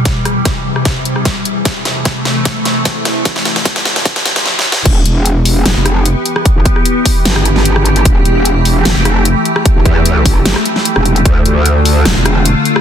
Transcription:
<<
  \new Staff \with { instrumentName = "Ambient pad" } { \clef bass \time 4/4 \key e \phrygian \tempo 4 = 150 << { <e, g>1 | <c a>1 | <d, f>2. r4 | <e g'>1~ |
<e g'>1~ | <e g'>1~ | <e g'>1 | <d f'>1 | } \\ { c1 | e1 | a,2. r4 | b1~ |
b1 | a1~ | a1~ | a1 | } >> }
  \new Staff \with { instrumentName = "Wobble bass" } { \clef bass \time 4/4 \key e \phrygian r1 | r1 | r1 | e,,8 e,,4. f,,16 f,,4 r8. |
r16 g,,16 r4. g,,2 | e,,8 e,,4. f,,16 f,,4 r8. | r16 g,,16 e,4 g,,8. r4 e,,8. | d,8 d,4. e,,16 e,,4 r8. | }
  \new DrumStaff \with { instrumentName = "Drums" } \drummode { \time 4/4 <hh bd sn>8 <hh ss>8 <hh bd ss sn>8. ss16 <hh bd sn>8 hh16 ss16 <hh bd sn>8 hh8 | <hh bd sn>8 <hh sn>8 <hh bd sn>8 sn8 <hh bd sn>8 <hh sn>8 <hh bd sn>8 <hh sn>8 | <hh bd sn>16 sn16 <hh sn>16 sn16 <hh bd sn>16 sn16 sn16 sn16 <hh bd sn>16 sn16 <hh sn>16 sn16 \tuplet 3/2 { sn8 sn8 sn8 } | <cymc hh bd>8 hh8 hh8 hho8 <hh ss sn>8 <hh ss>8 hh8 hh16 ss16 |
<hh bd>8 <hh bd>16 ss16 hh8 <hho bd>8 <hh sn>16 ss16 hh16 sn16 hh16 ss16 hh16 hh16 | <hh bd>8 hh8 hh8 hho8 <hh ss sn>8 <hh ss>8 hh8 hh16 ss16 | <hh bd>8 <hh bd>16 ss16 hh8 <hho bd>8 <hh sn>16 ss16 hh16 sn16 hh16 ss16 hh16 hh16 | <hh bd>8 hh8 hh8 hho8 <hh ss sn>8 <hh ss>8 hh8 hh16 ss16 | }
>>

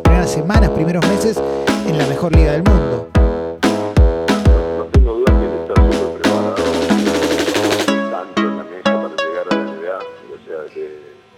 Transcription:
<<
  \new Staff \with { instrumentName = "Synth pluck" } { \time 4/4 \key cis \minor \tempo 4 = 92 r1 | r1 | r1 | cis''16 r8 dis''16 r8 cis''16 r16 cis''16 r16 b'16 r4 r16 | }
  \new Staff \with { instrumentName = "Synth stab" } { \time 4/4 \key cis \minor <gis cis' e'>16 r8 <gis cis' e'>16 r8 <gis cis' e'>16 r8. <gis cis' e'>16 r4 r16 | <gis b e'>16 r8 <gis b e'>16 r8 <gis b e'>16 r8. <gis b e'>16 r4 r16 | <gis b e'>16 r8 <gis b e'>16 r8 <gis b e'>16 r8. <gis b e'>16 r4 r16 | <gis cis' e'>16 r8 <gis cis' e'>16 r8 <gis cis' e'>16 r8. <gis cis' e'>16 r4 r16 | }
  \new Staff \with { instrumentName = "Bassoon" } { \clef bass \time 4/4 \key cis \minor cis,8. cis,8. e,8 cis,8. cis,8. e,8 | e,8. e,8. gis,8 e,8. e,8. r8 | e,8. e,8. gis,8 e,8. e,8. gis,8 | r1 | }
  \new DrumStaff \with { instrumentName = "Drums" } \drummode { \time 4/4 bd8. bd16 r8 <ss sn>8 r8 <ss sn>8 sn8 bd8 | bd8. bd16 r8 <ss sn>8 bd8 <ss sn>16 bd16 r8 bd8 | bd8. bd16 sn8 <ss sn>8 sn32 sn32 sn32 sn32 sn32 sn32 sn32 sn32 sn32 sn32 sn32 sn32 sn32 sn32 sn32 sn32 | r4 r4 r4 r4 | }
>>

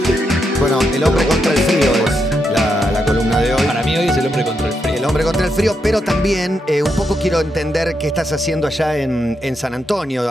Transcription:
<<
  \new Staff \with { instrumentName = "Analog polysynth" } { \time 4/4 \key d \major \tempo 4 = 119 r1 | fis''8 r16 e''16 d''16 r8 e''16 fis''8 fis''16 r4 r16 | fis''16 r8 e''16 d''8 e''16 r8. d''8. r8. | d''8 r4 d''4. r4 |
r1 | }
  \new Staff \with { instrumentName = "Soft synth lead" } { \time 4/4 \key d \major g'2~ g'8 a'8 cis''4 | d''8 d''8 e''8 fis''2~ fis''8~ | fis''2. r4 | d''8 r4 d''2~ d''8~ |
d''1 | }
  \new Staff \with { instrumentName = "String machine" } { \time 4/4 \key d \major << { <e b fis''>1 | <d d' fis'>1~ | <d d' fis'>1 | <d d' fis' a'>1~ |
<d d' fis' a'>1 | } \\ { g'1 | a'1 | b'1 | r1 |
r1 | } >> }
  \new Staff \with { instrumentName = "FM electric piano" } { \time 4/4 \key d \major <b e' g'>8 <b e' g'>8 <b e' g'>8 <b e' g'>8 <b e' g'>8 <b e' g'>8 <b e' g'>8 <b e' g'>8 | <a d' fis'>8 <a d' fis'>8 <a d' fis'>8 <a d' fis'>8 <a d' fis'>8 <a d' fis'>8 <a d' fis'>8 <a d' fis'>8 | <a d' fis'>8 <a d' fis'>8 <a d' fis'>8 <a d' fis'>8 <a d' fis'>8 <a d' fis'>8 <a d' fis'>8 <a d' fis'>8 | <a d' fis'>8 r4 <a d' fis'>2~ <a d' fis'>8~ |
<a d' fis'>1 | }
  \new Staff \with { instrumentName = "FM bass" } { \clef bass \time 4/4 \key d \major e,,16 r16 e,16 r16 e,,16 r16 e,,16 r16 e,,16 r16 e,,16 r16 g,,16 r16 e,,16 r16 | d,16 r16 d16 r16 d,16 r16 d,16 r16 d,16 r16 d,16 r16 fis,16 r16 d,16 r16 | d,16 r16 d16 r16 d,16 r16 d,16 r16 d,16 r16 d,16 r16 fis,16 r16 d,16 r16 | d,8 r4 d,2~ d,8~ |
d,1 | }
  \new DrumStaff \with { instrumentName = "Drums" } \drummode { \time 4/4 <hh sn>16 hh16 <hh sn>16 <hh sn>16 hh16 hh16 <hh sn>16 hh16 <hh bd>16 <hh sn>16 <hh sn>16 <hh sn>16 <hh sn>16 <hh sn>16 <hho sn>16 <hh sn>16 | <hh bd>16 hh16 hh16 hh16 <hh sn>16 hh16 <hh bd>16 hh16 <hh bd>16 hh16 <hh bd>16 hh16 <hh sn>16 hh16 hh16 hh16 | hh16 hh16 hh16 hh16 hh16 hh16 hh16 hh16 <hh bd>16 hh16 <hh bd>16 hh16 hh16 hh16 hh16 hh16 | <bd sn>4 r8 <cymc bd>8 r4 r4 |
r4 r4 r4 r4 | }
>>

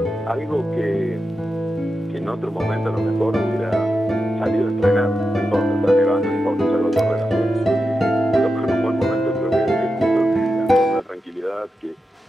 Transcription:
\new Staff \with { instrumentName = "Nylon-string guitar" } { \time 6/8 \key a \major \tempo 4. = 56 << { a'2~ a'8 r8 | \key a \minor <a' d''>8 <e' c''>8 <f' d''>8 <a' e''>8 <f' d''>8 <e' c''>8 | <d' b'>8. <f' d''>16 <e' c''>8 <d' b'>8 <c' a'>8 <b gis'>8 | <a' e''>8 <f' d''>8 <g' e''>8 <a' f''>8 <g' e''>8 <f' d''>8 |
<e' c''>8. <g' e''>16 <a' f''>8 <a' e''>4 <b' g''>8 | } \\ { a,8 e8 a8 e8 cis'8 a8 | a,4 a8 e'8 a4 | gis,8 e'8 d'8 e'8 d'8 e'8 | a,8 e'8 c'8 e'8 c'8 e'8 |
c8 e'8 a8 e'8 a8 e'8 | } >> }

